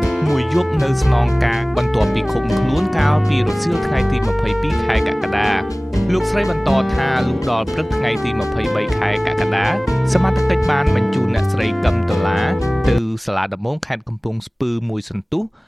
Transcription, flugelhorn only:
0.00 0.28 F4 medium
0.27 0.79 A4 medium
0.78 1.01 G4 medium
1.04 1.25 G4 medium
1.26 1.77 F4 medium
1.75 2.26 A4 medium
2.25 2.49 G4 medium
2.51 2.76 G4 medium
2.75 3.49 F#4 medium
3.47 3.72 G#4 medium
3.73 4.27 G4 medium
4.26 4.48 A#4 medium
4.48 4.73 A#4 loud
4.72 5.23 A4 medium
5.22 5.70 G4 medium
6.20 6.71 A4 medium
6.69 7.42 G4 medium
7.92 8.18 A4 medium
8.16 8.65 G4 medium
8.65 8.91 C5 medium
8.90 9.12 A4 medium
9.13 9.65 A4 loud
9.64 9.87 C5 medium
9.87 10.12 A#4 medium
10.10 11.34 A4 medium
11.36 11.62 G4 medium
11.61 12.12 F4 medium
12.11 12.60 A4 medium
12.61 12.98 G4 medium

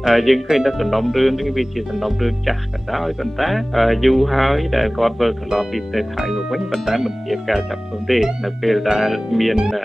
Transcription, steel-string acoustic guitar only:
0.00 1.17 G3 medium
0.00 0.47 C4 medium
0.00 0.73 G4 medium
0.04 0.68 E3 medium
0.49 0.70 C4 medium
0.73 1.36 E2 medium
0.73 3.20 D4 medium
1.17 3.88 G3 medium
1.42 2.05 E3 medium
1.86 3.43 G4 medium
2.10 2.73 B2 medium
2.78 3.41 E3 medium
3.21 3.43 D4 medium
3.45 4.09 E2 medium
3.45 6.15 D4 medium
3.89 6.18 G3 medium
4.12 4.76 E3 medium
4.57 6.15 G4 medium
4.81 5.44 B2 medium
5.50 5.93 G2 medium
5.93 6.17 A2 medium
6.18 6.81 B2 medium
6.18 8.65 D#4 medium
6.60 6.74 G3 medium
6.74 8.90 A3 medium
6.86 7.49 D#3 medium
7.29 8.87 F#4 medium
7.54 8.17 F#2 medium
8.22 8.85 D#3 medium
8.67 8.88 D#4 medium
8.90 9.53 A2 medium
8.90 9.57 E3 medium
8.90 9.34 G3 medium
8.90 9.71 C4 medium
8.90 9.71 G4 medium
9.34 9.71 G3 medium
9.57 9.71 E3 medium

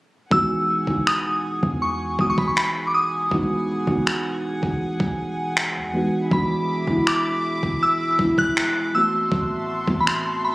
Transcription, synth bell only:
0.32 1.03 E6 loud
1.07 1.84 D#6 loud
1.82 2.21 C#6 medium
2.21 2.29 D#6 medium
2.30 2.39 C#6 medium
2.38 2.47 B5 medium
2.48 2.57 C#6 medium
2.57 2.88 B5 medium
2.87 2.94 D6 medium
2.94 5.15 D#6 medium
6.33 7.09 B5 medium
7.08 7.84 D6 medium
7.83 8.34 E6 medium
8.39 8.96 F#6 loud
8.95 10.03 E6 loud
10.00 10.07 B5 medium
10.07 10.42 C6 medium
10.45 10.55 B5 medium

